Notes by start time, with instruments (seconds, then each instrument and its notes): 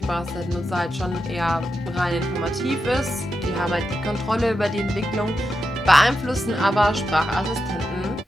Already playing: clean electric guitar G3 G4, qanun C4 E4 G4 A4
0.02 fingered electric bass C2, clean electric guitar C3, kick, cross-stick, closed hi-hat, low agogo, shekere
0.26 clean electric guitar E4, cross-stick, closed hi-hat, low agogo, shekere
0.40 fingered electric bass G2, closed hi-hat
0.51 clean electric guitar G3, kick, closed hi-hat, shekere
0.65 high conga
0.74 cross-stick, closed hi-hat, low conga, low agogo, shekere
0.89 fingered electric bass C3, closed hi-hat
0.99 fingered electric bass A1, clean electric guitar A2, kick, closed hi-hat, shekere
1.12 cross-stick, high conga, low conga, low agogo
1.24 fingered electric bass A1, clean electric guitar C4, closed hi-hat, shekere
1.39 closed hi-hat
1.48 fingered electric bass B1, muted clean electric guitar stroke, kick, closed hi-hat, high conga, shekere
1.60 cross-stick, low agogo
1.73 clean electric guitar C4, closed hi-hat, low conga, shekere
1.86 closed hi-hat
1.96 fingered electric bass C2, clean electric guitar C3, kick, cross-stick, closed hi-hat, low agogo, shekere
2.11 qanun F4
2.21 clean electric guitar E4, qanun G4, cross-stick, closed hi-hat, high conga, low agogo, shekere
2.35 fingered electric bass G2, qanun G#4, closed hi-hat
2.46 clean electric guitar G3, qanun G4, kick, closed hi-hat, shekere
2.59 qanun F4, high conga
2.69 clean electric guitar E4, qanun A4, cross-stick, closed hi-hat, low conga, low agogo, shekere
2.83 fingered electric bass G#1, qanun C5, closed hi-hat
2.93 fingered electric bass G1, clean electric guitar G3, qanun D5, kick, closed hi-hat, high conga, shekere
3.06 cross-stick, high conga, low conga, low agogo
3.18 fingered electric bass G1, clean electric guitar E4, closed hi-hat, shekere
3.32 clean electric guitar G4, qanun B4, closed hi-hat, high conga
3.43 fingered electric bass G1, clean electric guitar D4, qanun A4, kick, closed hi-hat, high conga, shekere
3.55 qanun B4, cross-stick, high conga, low agogo
3.66 qanun C5, closed hi-hat, low conga, shekere
3.71 clean electric guitar G4
3.79 qanun D5, kick, closed hi-hat, low conga
3.90 fingered electric bass C2, clean electric guitar C3, qanun E5, kick, cross-stick, closed hi-hat, low agogo, shekere
4.05 qanun C5
4.15 clean electric guitar E4, cross-stick, closed hi-hat, high conga, low agogo, shekere
4.29 fingered electric bass G2, closed hi-hat
4.39 clean electric guitar G3, kick, closed hi-hat, shekere
4.54 high conga
4.64 cross-stick, closed hi-hat, low conga, low agogo, shekere
4.68 clean electric guitar E4
4.78 fingered electric bass B1, qanun F5, closed hi-hat
4.88 fingered electric bass A1, clean electric guitar A2, qanun E5, kick, closed hi-hat, shekere
5.02 qanun C5, cross-stick, high conga, low conga, low agogo
5.13 fingered electric bass A1, clean electric guitar C4, qanun A4, closed hi-hat, shekere
5.26 qanun B4, closed hi-hat
5.37 fingered electric bass B1, clean electric guitar A3, qanun C5, kick, closed hi-hat, high conga, shekere
5.50 qanun D5, cross-stick, low agogo
5.62 clean electric guitar C4, qanun E5, closed hi-hat, low conga, shekere
5.75 qanun D5, closed hi-hat
5.85 fingered electric bass C2, clean electric guitar C3, qanun E5, kick, cross-stick, closed hi-hat, low agogo, shekere
6.09 clean electric guitar E4, cross-stick, closed hi-hat, high conga, low agogo, shekere
6.23 fingered electric bass G2, closed hi-hat
6.34 clean electric guitar E3, qanun G4, kick, closed hi-hat, shekere
6.49 qanun C4, high conga
6.58 clean electric guitar F3, qanun E4, cross-stick, closed hi-hat, low conga, low agogo, shekere
6.72 fingered electric bass C3, qanun G4, closed hi-hat
6.82 fingered electric bass G1, clean electric guitar G3, qanun A4, kick, closed hi-hat, shekere
6.95 qanun D5, cross-stick, high conga, low conga, low agogo
7.06 fingered electric bass G1, clean electric guitar G4, qanun G5, closed hi-hat, shekere
7.19 qanun B5, closed hi-hat
7.31 fingered electric bass B1, clean electric guitar A3, qanun A5, kick, closed hi-hat, high conga, shekere
7.44 qanun B5, cross-stick, low agogo
7.55 clean electric guitar B3, qanun A5, closed hi-hat, low conga, shekere
7.69 qanun G5, closed hi-hat
7.80 fingered electric bass C2, clean electric guitar C3 G3 E4 G4, qanun E5, kick, cross-stick, closed hi-hat, low agogo, shekere
7.84 clean electric guitar C5
8.04 clean electric guitar E4, cross-stick, closed hi-hat, high conga, low agogo
8.17 fingered electric bass G2, qanun D5, closed hi-hat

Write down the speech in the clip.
Spaß und Nutzer halt schon eher rein informativ ist. Die haben halt die Kontrolle über die Entwicklung, beeinflussen aber Sprachassistenten